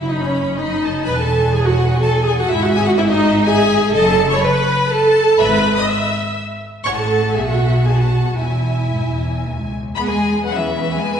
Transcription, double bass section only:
Already playing: F#1
1.07 E1
2.50 G#1
3.95 F#1
5.40 G#1
6.86 A1
7.35 B1
8.39 E1
9.97 E2

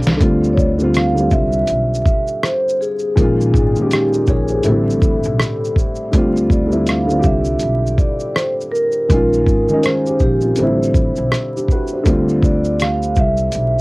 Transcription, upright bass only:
0.06 C2
0.21 D2
1.32 C2
1.70 B1
3.18 A#1
3.54 G#1
4.28 A#1
4.66 A1
5.25 B1
6.14 D2
7.24 C2
7.63 B1
9.10 A#1
9.47 G#1
10.21 A#1
10.59 A1
11.18 B1
12.06 D2
13.17 C2
13.55 B1

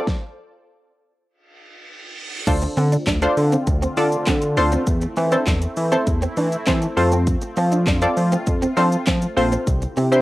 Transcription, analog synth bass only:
2.47 D2
2.77 D3
3.07 D2
3.37 D3
3.67 D2
3.97 D3
4.27 D3
4.57 D2
4.87 E2
5.17 E3
5.47 E2
5.77 E3
6.07 E2
6.37 E3
6.67 E3
6.97 F2
7.57 F3
7.87 F2
8.17 F3
8.47 F2
8.77 F3
9.07 F3
9.37 A#1
9.67 C2
9.97 C3

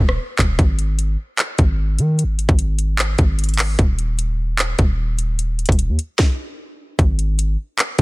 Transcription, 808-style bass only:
0.00 D#1
0.39 D#1
0.59 G#1
1.59 G#1
1.99 D#3
2.24 G#1
2.49 G#1
3.19 G#1
3.79 D#1
4.79 D#1
5.69 D#1
5.89 D#2
6.99 G#1

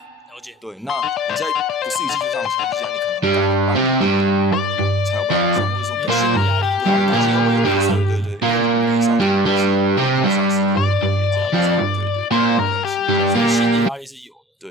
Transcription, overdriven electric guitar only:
3.23 G2 G3
3.75 C3 C4
4.00 G2 G3
4.53 G2
4.79 G2
5.31 F2 F3
5.57 G2
6.08 A#2 A#3
6.35 G2
6.86 G2 G3
7.12 A#2 A#3
7.64 G2 G3
7.90 G2
8.42 A#2 A#3
9.20 G2 G3
9.45 G2 G3
9.97 C3 C4
10.23 G2 G3
10.76 G2
11.03 G2
11.53 F2 F3
11.79 G2
12.31 A#2 A#3
12.57 G2
13.09 G2 G3
13.35 A#2 A#3
13.86 G2 G3

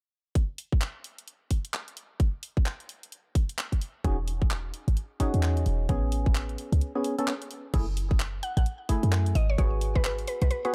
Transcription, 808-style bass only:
4.04 E1
4.88 G#1
5.34 E2
5.66 E1
5.89 A1
6.72 C#2
7.74 F#1
8.57 A1
9.03 F#2
9.35 G#1
9.58 G#1
10.42 B1

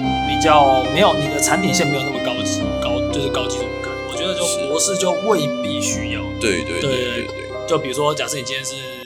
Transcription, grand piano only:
0.03 C2
0.24 G2
0.44 D#4
0.64 G4
0.85 C5
1.06 G4
1.25 D#4
1.47 G4
1.69 C5
1.90 G4
2.15 C4
2.37 G2
2.60 C2
2.85 G2
3.09 F4
3.34 G4
3.60 B4
3.86 G4
4.13 F4
4.40 G4
4.70 B4
5.01 G4
5.34 B3
5.64 G2
5.91 C2 G2
7.50 G4 C5
7.54 D#5

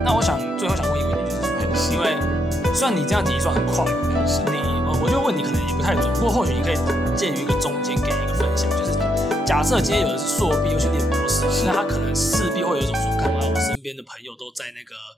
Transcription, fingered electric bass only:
Already playing: E1
0.23 E1
0.69 E1
1.13 B1
1.60 E1
2.20 E1
2.65 E1
3.12 E1
3.56 B1
4.02 E1
4.63 E1
5.07 E1
5.54 E1
5.99 B1
6.45 E1
7.06 B1
7.50 G1
7.96 G1
8.41 D2
8.87 G1
9.47 G1
9.92 G1
10.38 G1
10.83 D2
11.30 G1
11.90 G1
12.34 A1
12.81 A1
13.26 E2

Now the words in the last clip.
那我想最后想问一个问题，就是说，因为虽然你这样子已经算很快了，哎，是你呃，我就问你，可能也不太准，不过或许你可以介于一个中间给一个分享，就是假设今天有人是硕毕又去念博士，那他可能势必会有一种说，干嘛我身边的朋友都在那个